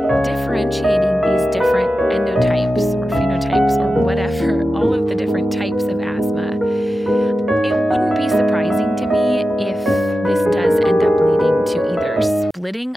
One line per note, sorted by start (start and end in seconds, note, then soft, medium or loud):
0.00 0.14 A#3 soft
0.00 0.14 C#4 soft
0.00 0.14 G#4 soft
0.00 0.14 E5 medium
0.00 0.13 F#5 medium
0.04 0.11 D#5 soft
0.09 0.47 C#2 soft
0.09 0.85 C#5 medium
0.48 1.20 A#3 soft
0.48 1.20 D#4 soft
0.48 1.20 G4 soft
0.84 1.23 D#5 medium
1.23 1.95 A#3 soft
1.23 1.95 D#4 soft
1.23 1.96 G4 soft
1.23 1.61 E5 medium
1.60 1.98 B4 medium
1.98 2.33 A#3 soft
1.98 2.34 D#4 soft
1.98 2.34 G4 soft
1.98 2.37 C#5 medium
2.36 2.74 B1 soft
2.36 3.14 D#5 medium
2.76 3.11 G#3 soft
2.76 3.11 D#4 soft
2.76 3.11 G#4 soft
3.12 3.53 C#2 soft
3.12 3.53 E5 medium
3.53 3.92 G#3 soft
3.53 3.93 C#4 soft
3.53 3.92 G#4 soft
3.53 3.95 F#5 medium
3.95 4.38 D#2 soft
3.95 4.80 A#4 medium
4.40 4.79 G3 soft
4.40 4.79 C#4 soft
4.40 4.80 E4 soft
4.81 5.26 G#2 soft
4.81 5.72 A#4 medium
5.28 6.14 G#3 soft
5.28 6.14 B3 soft
5.28 6.14 D#4 soft
5.72 7.04 B4 soft
6.18 7.04 G#3 soft
6.18 7.04 B3 soft
6.18 7.04 D#4 soft
6.61 7.07 A#4 medium
7.06 7.47 G#3 soft
7.06 7.47 B3 soft
7.06 7.47 D#4 soft
7.06 7.50 B4 medium
7.48 7.91 G#2 soft
7.48 7.70 C#5 medium
7.70 7.92 D#5 medium
7.91 8.29 B3 soft
7.91 8.29 D#4 soft
7.91 8.12 F#5 medium
8.11 8.32 E5 medium
8.31 8.68 G#3 soft
8.31 8.68 B3 soft
8.31 8.68 D#4 soft
8.31 8.71 D#5 medium
8.70 9.07 B3 soft
8.70 9.07 D#4 soft
8.70 9.01 E5 medium
9.03 9.10 E5 soft
9.10 9.46 G#3 soft
9.10 9.46 B3 soft
9.10 9.47 D#4 soft
9.10 9.88 D#5 medium
9.50 9.85 B3 soft
9.50 9.85 D#4 soft
9.86 10.25 G2 soft
9.86 10.26 C#5 medium
10.25 10.61 D#4 soft
10.25 10.45 B4 medium
10.46 10.65 G#4 medium
10.64 11.00 A#3 soft
10.64 11.00 D#4 soft
10.64 10.84 A#4 medium
10.84 11.03 G4 medium
11.02 11.38 D#4 soft
11.02 11.22 G#4 medium
11.21 11.41 A#4 medium
11.39 11.75 A#3 soft
11.39 11.76 D#4 soft
11.39 11.79 B4 medium
11.77 12.14 D#4 soft
11.77 11.98 C#5 soft
11.97 12.18 E5 medium
12.16 12.51 G#2 soft
12.16 12.51 D#5 medium